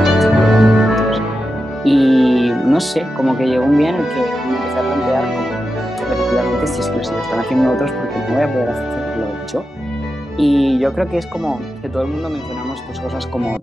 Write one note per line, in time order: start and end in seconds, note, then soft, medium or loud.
0.00 0.26 F#1 loud
0.00 0.32 A3 loud
0.00 0.32 A3 medium
0.00 0.31 D4 medium
0.00 0.32 D5 medium
0.00 0.31 F#6 loud
0.04 0.32 D3 loud
0.04 0.19 F#3 medium
0.04 0.30 D4 loud
0.04 0.20 D4 medium
0.04 0.14 D5 loud
0.20 0.33 D3 medium
0.20 0.33 A3 medium
0.20 0.34 A3 medium
0.20 0.34 F#4 medium
0.31 0.81 A1 loud
0.31 0.83 A2 loud
0.31 1.14 A2 medium
0.31 0.87 F#3 medium
0.31 0.46 F#3 medium
0.31 1.12 A3 loud
0.31 0.86 A3 medium
0.31 0.86 D4 medium
0.31 0.46 D4 medium
0.31 1.13 A4 loud
0.31 0.89 D5 medium
0.31 0.88 F#6 medium
0.47 0.60 D3 medium
0.47 0.61 A3 medium
0.47 0.61 F#4 medium
0.61 0.74 F#3 medium
0.61 0.74 D4 medium
0.75 0.88 D3 medium
0.75 0.88 A3 medium
0.75 0.88 F#4 medium
0.86 1.35 A1 medium
0.86 1.14 E3 medium
0.86 1.01 E3 medium
0.86 1.14 A3 medium
0.86 1.14 C#4 medium
0.86 1.01 C#4 medium
0.86 1.01 E4 medium
0.86 1.15 C#5 medium
0.86 1.14 E6 medium
1.01 1.15 C#3 medium
1.01 1.15 A3 medium
1.01 1.14 C#4 medium
1.15 1.29 E3 medium
1.15 1.27 C#4 medium
1.15 1.29 E4 medium
1.28 1.42 C#3 medium
1.28 1.42 A3 medium
1.28 1.41 A3 medium
1.28 1.42 C#4 medium
1.40 1.90 D2 medium
1.40 1.90 F#3 soft
1.40 1.90 A3 soft
1.40 3.50 A3 soft
1.40 1.90 D4 soft
1.40 1.94 D5 soft
1.40 1.90 F#5 soft
1.40 1.91 F#5 soft
1.40 3.43 A5 soft
1.55 1.60 B3 soft
1.55 1.67 B4 soft
1.67 1.93 D4 medium
1.67 1.94 D5 soft
1.93 2.45 C#2 soft
1.93 2.46 E3 soft
1.93 2.46 G3 soft
1.93 2.46 E4 soft
1.93 2.32 A4 medium
1.93 2.47 E5 soft
1.93 2.46 E5 soft
1.93 2.48 G5 soft
1.93 2.32 A5 medium
2.31 2.38 G4 medium
2.31 2.45 G5 soft
2.45 2.96 D2 medium
2.45 3.48 F#3 soft
2.45 2.96 F#3 soft
2.45 3.48 D4 soft
2.45 2.53 F#4 medium
2.45 3.47 D5 soft
2.45 2.71 F#5 soft
2.45 3.48 F#5 soft
2.45 3.49 F#5 soft
2.71 2.96 F#4 medium
2.71 2.80 F#5 soft
2.97 3.46 D3 soft
2.97 3.97 A3 medium
2.97 3.05 E4 medium
2.97 3.22 E5 soft
3.22 3.47 D4 medium
3.22 3.31 D5 soft
3.47 3.97 E2 medium
3.47 3.99 G3 soft
3.47 3.97 G3 soft
3.47 5.50 B3 medium
3.47 5.46 B4 medium
3.47 3.99 G5 soft
3.47 3.97 G5 soft
3.47 5.46 B5 medium
3.60 3.66 C#4 medium
3.60 3.65 C#5 soft
3.73 3.81 E4 medium
3.73 3.98 E5 medium
3.97 4.47 D#2 medium
3.97 4.48 A3 medium
3.97 4.48 B3 medium
3.97 4.35 B4 medium
3.97 4.48 F#5 soft
3.97 4.48 F#5 medium
3.97 4.35 B5 medium
4.36 4.48 A4 medium
4.36 4.49 A5 medium
4.47 4.98 E2 medium
4.47 5.50 G3 medium
4.47 5.48 G3 medium
4.47 4.98 C#4 medium
4.47 4.72 G4 medium
4.47 5.48 E5 medium
4.47 5.00 E5 medium
4.47 4.74 G5 medium
4.73 4.98 G4 medium
4.73 4.99 G5 medium
4.98 5.50 E1 medium
4.98 5.49 B3 medium
4.98 5.24 F#4 medium
4.98 5.08 F#5 medium
4.98 5.50 B5 medium
5.25 5.50 E4 medium
5.25 5.50 E5 medium
5.49 5.97 A1 medium
5.49 5.61 A3 medium
5.49 6.00 A3 medium
5.49 6.01 A3 medium
5.49 6.01 C#4 medium
5.49 5.62 A4 soft
5.49 5.61 C#5 medium
5.49 5.62 F#5 medium
5.49 5.56 A5 medium
5.63 5.75 D4 medium
5.63 5.76 C#5 soft
5.63 5.76 D5 medium
5.75 5.87 A3 soft
5.75 6.01 F#4 medium
5.75 5.89 A4 soft
5.75 5.87 C#5 medium
5.75 5.88 F#5 soft
5.75 6.02 F#5 medium
5.75 5.81 A5 medium
5.89 6.02 C#5 soft
5.99 6.53 B1 medium
5.99 6.13 F#3 medium
5.99 6.52 F#3 medium
5.99 7.05 B3 medium
5.99 6.52 D4 medium
5.99 6.14 B4 medium
5.99 6.39 C#5 medium
5.99 6.13 D5 medium
5.99 6.13 F#5 medium
5.99 6.05 B5 medium
5.99 6.39 C#6 medium
6.15 6.27 D5 soft
6.26 6.39 F#3 soft
6.26 6.40 B4 medium
6.26 6.39 D5 soft
6.26 6.38 F#5 soft
6.26 6.32 B5 soft
6.40 6.53 B4 medium
6.40 6.53 D5 soft
6.40 6.53 B5 medium
6.51 7.05 G1 medium
6.51 7.05 G3 medium
6.51 6.65 G3 medium
6.51 7.57 E4 medium
6.51 6.64 B4 medium
6.51 6.64 E5 medium
6.51 6.65 G5 soft
6.51 6.57 B5 medium
6.66 6.71 D4 medium
6.66 6.71 D5 medium
6.66 6.79 E5 soft
6.77 6.91 G3 soft
6.77 7.04 E4 medium
6.77 6.90 B4 soft
6.77 6.90 E5 soft
6.77 7.04 E5 medium
6.77 6.93 G5 medium
6.77 6.83 B5 soft
6.92 7.05 E5 soft
7.04 7.57 A1 medium
7.04 7.56 E3 medium
7.04 7.17 A3 medium
7.04 7.57 C#4 medium
7.04 7.43 B4 medium
7.04 7.16 C#5 medium
7.04 7.17 C#5 medium
7.04 7.17 E5 medium
7.04 7.10 A5 medium
7.04 7.43 B5 medium
7.18 7.31 E5 soft
7.29 7.42 A3 soft
7.29 7.42 C#5 soft
7.29 7.44 C#5 medium
7.29 7.43 E5 medium
7.29 7.35 A5 soft
7.43 7.57 A4 medium
7.43 7.57 E5 soft
7.43 7.57 A5 medium
7.55 8.09 B1 medium
7.55 8.11 G3 medium
7.55 8.09 G3 medium
7.55 8.06 D4 medium
7.55 8.06 G4 medium
7.55 8.11 D5 medium
7.55 8.06 G5 medium
7.55 8.11 B5 medium
7.55 7.69 B5 soft
7.69 7.75 A3 medium
7.69 7.83 A4 medium
7.69 7.83 G5 soft
7.82 8.09 B3 medium
7.82 8.11 B4 medium
7.82 7.96 B5 soft
7.96 8.10 G5 soft
8.09 8.64 A1 medium
8.09 8.64 A3 soft
8.09 8.65 A3 medium
8.09 8.65 C#4 medium
8.09 8.17 F#4 medium
8.09 8.64 G4 medium
8.09 8.66 C#5 medium
8.09 8.28 F#5 medium
8.09 8.67 G5 soft
8.09 8.64 A5 medium
8.09 8.23 A5 soft
8.23 8.37 G5 soft
8.28 8.36 E4 medium
8.28 8.47 E5 medium
8.38 8.52 A5 soft
8.46 8.54 C#4 medium
8.46 8.65 C#5 soft
8.52 8.66 G5 soft
8.65 9.56 D2 soft
8.65 9.50 F#3 soft
8.65 9.48 A3 medium
8.65 9.47 D4 medium
8.65 9.50 D4 soft
8.65 9.50 F#4 soft
8.65 9.49 D5 medium
8.65 9.48 D5 medium
8.65 9.50 F#5 soft
8.65 9.48 A5 soft
8.65 8.79 A5 soft
8.80 8.94 F#5 soft
8.93 9.08 A5 soft
9.07 9.22 F#5 soft
9.22 9.35 A5 soft
9.35 9.49 F#5 soft
9.49 9.63 A5 soft
9.62 9.76 F#5 soft
9.75 10.19 D2 soft
9.75 10.20 D2 soft
9.75 10.25 D3 medium
9.75 10.25 B4 medium
9.89 10.02 B4 soft
10.02 10.10 F#4 soft
10.02 10.10 A4 soft
10.02 10.29 D5 medium
10.28 10.72 C#2 soft
10.28 10.73 C#2 soft
10.28 11.86 A4 soft
10.28 10.68 A5 medium
10.54 10.62 G4 soft
10.54 10.62 A4 soft
10.69 10.82 G5 medium
10.81 11.25 D2 soft
10.81 10.90 F#5 medium
11.06 11.14 F#4 soft
11.06 11.15 A4 soft
11.06 11.34 F#5 medium
11.33 11.77 A1 soft
11.33 11.77 A2 soft
11.33 11.60 E5 medium
11.58 11.67 F#4 soft
11.58 11.66 A4 soft
11.58 11.69 D5 medium
11.85 12.29 E1 medium
11.85 12.29 E2 medium
11.85 12.36 G4 soft
12.02 12.13 C#5 medium
12.12 12.20 G4 soft
12.12 12.38 E5 medium
12.37 12.80 D#2 medium
12.37 12.80 D#2 soft
12.37 12.87 F#4 soft
12.37 12.76 B5 medium
12.62 12.71 F#4 soft
12.62 12.70 A4 soft
12.77 12.89 A5 medium
12.88 13.30 E1 medium
12.88 13.30 E2 medium
12.88 13.38 G4 medium
12.88 13.12 G5 medium
13.13 13.22 E4 soft
13.13 13.22 B4 soft
13.13 13.21 G5 medium
13.38 13.57 B1 medium
13.38 13.57 B2 medium
13.38 13.57 B4 medium
13.38 13.57 F#5 medium